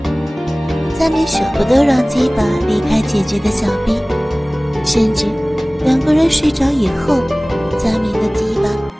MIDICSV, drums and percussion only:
0, 0, Header, 1, 2, 480
1, 0, Start_track
1, 0, Tempo, 425834
1, 54, Time_signature, 4, 2, 24, 8
1, 10032, End_track
2, 0, Start_track
2, 0, Title_t, "Drums"
2, 50, Note_on_c, 9, 37, 62
2, 50, Note_on_c, 9, 42, 40
2, 52, Note_on_c, 9, 36, 59
2, 163, Note_off_c, 9, 37, 0
2, 163, Note_off_c, 9, 42, 0
2, 165, Note_off_c, 9, 36, 0
2, 299, Note_on_c, 9, 42, 25
2, 411, Note_off_c, 9, 42, 0
2, 536, Note_on_c, 9, 42, 41
2, 649, Note_off_c, 9, 42, 0
2, 773, Note_on_c, 9, 36, 49
2, 775, Note_on_c, 9, 37, 56
2, 775, Note_on_c, 9, 42, 24
2, 886, Note_off_c, 9, 36, 0
2, 888, Note_off_c, 9, 37, 0
2, 888, Note_off_c, 9, 42, 0
2, 1014, Note_on_c, 9, 36, 53
2, 1015, Note_on_c, 9, 42, 40
2, 1126, Note_off_c, 9, 36, 0
2, 1128, Note_off_c, 9, 42, 0
2, 1259, Note_on_c, 9, 42, 26
2, 1372, Note_off_c, 9, 42, 0
2, 1495, Note_on_c, 9, 42, 41
2, 1607, Note_off_c, 9, 42, 0
2, 1733, Note_on_c, 9, 36, 51
2, 1735, Note_on_c, 9, 37, 57
2, 1735, Note_on_c, 9, 42, 27
2, 1846, Note_off_c, 9, 36, 0
2, 1848, Note_off_c, 9, 37, 0
2, 1848, Note_off_c, 9, 42, 0
2, 1973, Note_on_c, 9, 36, 57
2, 1976, Note_on_c, 9, 42, 44
2, 2086, Note_off_c, 9, 36, 0
2, 2089, Note_off_c, 9, 42, 0
2, 2218, Note_on_c, 9, 42, 28
2, 2330, Note_off_c, 9, 42, 0
2, 2457, Note_on_c, 9, 37, 56
2, 2457, Note_on_c, 9, 42, 43
2, 2569, Note_off_c, 9, 37, 0
2, 2569, Note_off_c, 9, 42, 0
2, 2695, Note_on_c, 9, 36, 52
2, 2702, Note_on_c, 9, 42, 25
2, 2808, Note_off_c, 9, 36, 0
2, 2815, Note_off_c, 9, 42, 0
2, 2933, Note_on_c, 9, 36, 57
2, 2935, Note_on_c, 9, 42, 41
2, 3046, Note_off_c, 9, 36, 0
2, 3047, Note_off_c, 9, 42, 0
2, 3179, Note_on_c, 9, 42, 27
2, 3292, Note_off_c, 9, 42, 0
2, 3418, Note_on_c, 9, 37, 50
2, 3418, Note_on_c, 9, 42, 38
2, 3531, Note_off_c, 9, 37, 0
2, 3531, Note_off_c, 9, 42, 0
2, 3658, Note_on_c, 9, 42, 27
2, 3771, Note_off_c, 9, 42, 0
2, 3894, Note_on_c, 9, 36, 54
2, 3897, Note_on_c, 9, 37, 53
2, 3897, Note_on_c, 9, 42, 39
2, 4007, Note_off_c, 9, 36, 0
2, 4010, Note_off_c, 9, 37, 0
2, 4010, Note_off_c, 9, 42, 0
2, 4143, Note_on_c, 9, 42, 23
2, 4255, Note_off_c, 9, 42, 0
2, 4377, Note_on_c, 9, 42, 36
2, 4490, Note_off_c, 9, 42, 0
2, 4616, Note_on_c, 9, 36, 45
2, 4617, Note_on_c, 9, 37, 49
2, 4617, Note_on_c, 9, 42, 23
2, 4729, Note_off_c, 9, 36, 0
2, 4730, Note_off_c, 9, 37, 0
2, 4730, Note_off_c, 9, 42, 0
2, 4854, Note_on_c, 9, 42, 36
2, 4856, Note_on_c, 9, 36, 49
2, 4967, Note_off_c, 9, 42, 0
2, 4969, Note_off_c, 9, 36, 0
2, 5101, Note_on_c, 9, 42, 25
2, 5214, Note_off_c, 9, 42, 0
2, 5336, Note_on_c, 9, 42, 37
2, 5449, Note_off_c, 9, 42, 0
2, 5573, Note_on_c, 9, 37, 52
2, 5573, Note_on_c, 9, 42, 27
2, 5576, Note_on_c, 9, 36, 48
2, 5685, Note_off_c, 9, 37, 0
2, 5685, Note_off_c, 9, 42, 0
2, 5688, Note_off_c, 9, 36, 0
2, 5811, Note_on_c, 9, 42, 39
2, 5815, Note_on_c, 9, 36, 50
2, 5924, Note_off_c, 9, 42, 0
2, 5928, Note_off_c, 9, 36, 0
2, 6056, Note_on_c, 9, 42, 24
2, 6169, Note_off_c, 9, 42, 0
2, 6291, Note_on_c, 9, 37, 57
2, 6291, Note_on_c, 9, 42, 41
2, 6404, Note_off_c, 9, 37, 0
2, 6404, Note_off_c, 9, 42, 0
2, 6528, Note_on_c, 9, 42, 25
2, 6534, Note_on_c, 9, 36, 44
2, 6641, Note_off_c, 9, 42, 0
2, 6647, Note_off_c, 9, 36, 0
2, 6775, Note_on_c, 9, 36, 53
2, 6775, Note_on_c, 9, 42, 38
2, 6888, Note_off_c, 9, 36, 0
2, 6888, Note_off_c, 9, 42, 0
2, 7008, Note_on_c, 9, 42, 23
2, 7121, Note_off_c, 9, 42, 0
2, 7250, Note_on_c, 9, 37, 46
2, 7250, Note_on_c, 9, 42, 34
2, 7363, Note_off_c, 9, 37, 0
2, 7363, Note_off_c, 9, 42, 0
2, 7491, Note_on_c, 9, 42, 23
2, 7492, Note_on_c, 9, 36, 52
2, 7603, Note_off_c, 9, 42, 0
2, 7605, Note_off_c, 9, 36, 0
2, 7731, Note_on_c, 9, 36, 55
2, 7732, Note_on_c, 9, 37, 54
2, 7732, Note_on_c, 9, 42, 38
2, 7844, Note_off_c, 9, 36, 0
2, 7844, Note_off_c, 9, 37, 0
2, 7844, Note_off_c, 9, 42, 0
2, 7969, Note_on_c, 9, 42, 22
2, 8082, Note_off_c, 9, 42, 0
2, 8211, Note_on_c, 9, 42, 39
2, 8324, Note_off_c, 9, 42, 0
2, 8449, Note_on_c, 9, 36, 47
2, 8450, Note_on_c, 9, 37, 51
2, 8450, Note_on_c, 9, 42, 23
2, 8562, Note_off_c, 9, 36, 0
2, 8563, Note_off_c, 9, 37, 0
2, 8563, Note_off_c, 9, 42, 0
2, 8688, Note_on_c, 9, 36, 55
2, 8690, Note_on_c, 9, 42, 35
2, 8801, Note_off_c, 9, 36, 0
2, 8803, Note_off_c, 9, 42, 0
2, 8931, Note_on_c, 9, 42, 23
2, 9043, Note_off_c, 9, 42, 0
2, 9170, Note_on_c, 9, 42, 39
2, 9283, Note_off_c, 9, 42, 0
2, 9407, Note_on_c, 9, 36, 52
2, 9407, Note_on_c, 9, 37, 49
2, 9407, Note_on_c, 9, 42, 25
2, 9520, Note_off_c, 9, 36, 0
2, 9520, Note_off_c, 9, 37, 0
2, 9520, Note_off_c, 9, 42, 0
2, 9647, Note_on_c, 9, 42, 40
2, 9648, Note_on_c, 9, 36, 53
2, 9760, Note_off_c, 9, 36, 0
2, 9760, Note_off_c, 9, 42, 0
2, 9887, Note_on_c, 9, 42, 26
2, 10000, Note_off_c, 9, 42, 0
2, 10032, End_track
0, 0, End_of_file